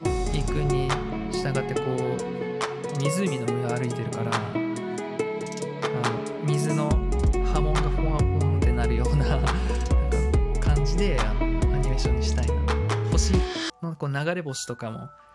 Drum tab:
CC |x-----------------------------------------------------------------------------------------------|------------------------------------------------------------------------------------------------|------------------------------------------------------------------------------------------------|------------------------------------------------------------------------------------------------|
HH |x-----------x---x---x---x-----------x-----------x-----------------------x-----------x-----------|x-----------x-----------x-----------------------x-----------x--x--x--x--x-----------o-----------|x-----------x---x---x---x-----------x-----------x-----------------------x-----------x-----------|x-----------x--x--x--x--x-----------------------x-----------x-----------x--x--x--x--o-----------|
CP |------------------------------------------------x-----------------------------------------------|------------------------------------------------x-----------------------------------------------|------------------------------------------------x-----------------------------------------------|------------------------------------x-----------x-----------------------------------------------|
SD |------------------------------------------------------------------------------------------------|------------------------------------------------------------------------------------------------|------------------------------------------------------------------------------------------------|------------------------------------------------------------------------------------------------|
BD |------------------------------------------------------------------------------------------------|------------------------------------------------------------------------------------------------|------------------------------------------------------------------------------------------------|------------------------------------------------------------------------------------------------|

CC |------------------------------------------------------------------------------------------------|------------------------------------------------------------------------------------------------|------------------------------------------------------------------------------------------------|------------------------------------------------------------------------------------------------|
HH |x-----------x---x---x---x-----------x-----------x-----------------------x-----------x-----------|x-----------x-----------x-----------------------x-----------x--x--x--x--x-----------o-----------|x-----------x---x---x---x-----------x-----------x-----------------------x-----------x-----------|x-----------x--x--x--x--x-----------------------x-----------x-----------------------------------|
CP |------------------------------------------------x-----------------------------------------------|------------------------------------------------x-----------------------------------------------|------------------------------------------------x-----------------------------------------------|------------------------------------x-----------x-----------------------------------------------|
SD |------------------------------------------------------------------------------------------------|------------------------------------------------------------------------------------------------|------------------------------------------------------------------------------------------------|------------------------------------------------------------------------o-----------------------|
BD |o-----------------o-----------------------------------------------------o-----------------------|o-----------------------------------------------------------------------o-----------------------|o-----------------o-----------------------------------------------------o-----------------------|o-----------------------------------------------------------o-----------o-----------------------|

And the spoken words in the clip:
いくに従ってこう、湖の上を歩いてるから、あの、水の波紋がフワンフワンってなるようななんか感じでアニメーションにしたいなと思って。星のこう流れ星とかも、